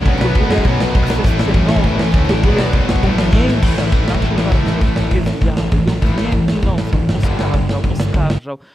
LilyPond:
<<
  \new Staff \with { instrumentName = "Lead electric guitar" } { \time 4/4 \key a \major \tempo 4 = 200 <cis' cis''>8 <b b'>4 <dis' dis''>8 <cis' cis''>8 <b b'>4 r8 | r4 <cis' cis''>8 <cis' cis''>8 <b b'>8 <cis' cis''>4 <d' d''>8~ | <d' d''>4 r2. | r1 |
\key g \lydian r1 | r1 | r1 | }
  \new Staff \with { instrumentName = "Distorted electric guitar" } { \clef bass \time 4/4 \key a \major <b, fis b>4 <b, fis b>4 <b, fis b>4 <b, fis b>4 | <a, e a>4 <a, e a>4 <a, e a>4 <a, e a>4 | <b, fis b>4 <b, fis b>4 <a, e a>4 <a, e a>4 | <a, e a>4 <a, e a>4 <a, e a>4 <a, e a>4 |
\key g \lydian <a, e a>4 <a, e>8 r8 <a, e>8 r8 <a, e>8 r8 | <a, e a>4 <a, e>8 r8 <a, e>8 r8 <a, e>8 r8 | <g, d g>4 <g, d>8 r8 <g, d>8 r8 <g, d>8 r8 | }
  \new Staff \with { instrumentName = "Distorted electric guitar" } { \clef bass \time 4/4 \key a \major <b, fis b>1 | <a, e a>1 | <b, fis b>2 <a, e a>2 | <a, e a>1 |
\key g \lydian r1 | r1 | r1 | }
  \new Staff \with { instrumentName = "Overdriven electric guitar" } { \clef bass \time 4/4 \key a \major <b, fis b>4 <b, fis b>4 <b, fis b>4 <b, fis b>4 | <a, e a>4 <a, e a>4 <a, e a>4 <a, e a>4 | <b, fis b>4 <b, fis b>4 <a, e a>4 <a, e a>4 | <a, e a>4 <a, e a>4 <a, e a>4 <a, e a>4 |
\key g \lydian <a, e a>4 <a, e>8 r8 <a, e>8 r8 <a, e>8 r8 | <a, e a>4 <a, e>8 r8 <a, e>8 r8 <a, e>8 r8 | <g, d g>4 <g, d>8 r8 <g, d>8 r8 <g, d>8 r8 | }
  \new Staff \with { instrumentName = "Picked electric bass" } { \clef bass \time 4/4 \key a \major b,,8 b,,8 fis,,8 fis,8 b,,8 b,,8 b,,8 b,,8 | a,,8 a,,8 a,,4 a,,8 a,,8 d,8 a,,8 | b,,8 b,,8 fis,,8 b,,8 a,,8 a,,8 a,,8 a,,8 | a,,8 a,,8 a,,8 a,,8 a,,8 a,,8 cis,8 a,,8 |
\key g \lydian a,,8 a,,8 a,,4 a,,8 a,,8 a,,8 a,,8 | a,,8 a,,8 a,,8 a,,8 e,8 a,8 fis,,8 g,,8 | g,,8 g,,8 g,,4 g,,8 g,,8 g,,8 g,,8 | }
  \new DrumStaff \with { instrumentName = "Drums" } \drummode { \time 4/4 <cymc bd>8 sn8 <cymc bd>8 sn16 bd16 <cymc bd>8 sn8 <cymc bd>8 sn8 | <cymc bd>8 sn8 <cymc bd>8 sn16 bd16 <cymc bd>8 sn8 <cymc bd>8 sn8 | <cymc bd>8 sn8 <cymc bd>8 sn16 bd16 <cymc bd>8 sn8 <bd sn>8 sn8 | <cymc bd>8 sn8 <bd cymr>8 sn16 bd16 <bd cymr>8 sn8 <bd sn>8 sn8 |
<hho bd>8 sn8 <hho bd>8 sn8 <hho bd>8 sn8 <hho bd>8 sn8 | <hho bd>8 sn8 <hho bd>8 sn8 <hho bd>8 sn8 <hho bd>8 sn8 | <hho bd>8 sn8 <hho bd>8 sn8 <hho bd>8 sn8 <hho bd>8 sn8 | }
>>